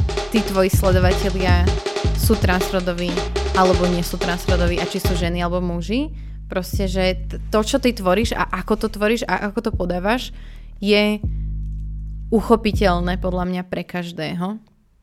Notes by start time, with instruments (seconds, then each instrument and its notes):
Already playing: 808-style bass G#1
0.09 snare
0.17 808-style bass D#1, snare, ride
0.36 808-style bass F#1, snare, ride
0.46 snare
0.55 808-style bass G#1, ride
0.74 808-style bass G#1, kick, ride
0.84 snare
0.92 kick, ride
1.03 kick
1.11 snare, ride
1.22 snare
1.30 ride
1.40 snare
1.48 808-style bass D#2, kick, ride
1.67 808-style bass G#1, snare, ride
1.77 snare
1.86 snare, ride
1.96 snare, ride
2.04 808-style bass G#1, snare
2.15 ride
2.23 808-style bass D#1, kick, ride
2.34 snare
2.42 kick, ride
2.52 snare
2.61 snare, ride
2.80 ride
2.98 ride
3.09 snare
3.17 808-style bass A#1, snare, ride
3.36 808-style bass C#2, snare, ride
3.46 snare
3.54 808-style bass D#1, snare, ride
3.65 snare, ride
3.73 808-style bass D#1, snare, ride
3.84 snare, ride
3.92 snare
4.03 ride
4.11 ride
4.21 snare, ride
4.30 snare
4.40 ride
4.48 808-style bass A#1, snare, ride
4.59 snare
4.67 808-style bass D#1, ride
4.77 snare, ride
4.86 snare
4.96 ride
5.04 808-style bass G#1, snare, ride
5.15 snare
5.23 808-style bass G#1
6.73 808-style bass G#1
8.23 808-style bass D#1
9.73 808-style bass D#1
11.24 808-style bass G#1
12.73 808-style bass G#1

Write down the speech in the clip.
tí tvoji sledovatelia sú transrodoví alebo nie sú transrodoví a či sú ženy alebo muži, Proste, že to, čo ty tvoríš a ako to tvoríš a ako to podávaš, je uchopiteľné podľa mňa pre každého.